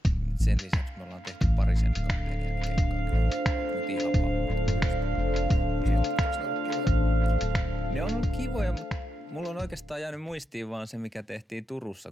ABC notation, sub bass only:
X:1
M:4/4
L:1/16
Q:"Swing 16ths" 1/4=88
K:Dm
V:1 name="Sub bass" clef=bass
D,,,2 A,,, z4 z A,,,3 D,,,4- D,,,- | D,,,2 A,,, z4 z D,,,2 D,,,4 F,,,2 | D,,,2 A,,, z4 z A,,,3 D,,,4- D,,,- | D,,,2 A,,, z4 z D,,,2 z2 A,,, z3 |]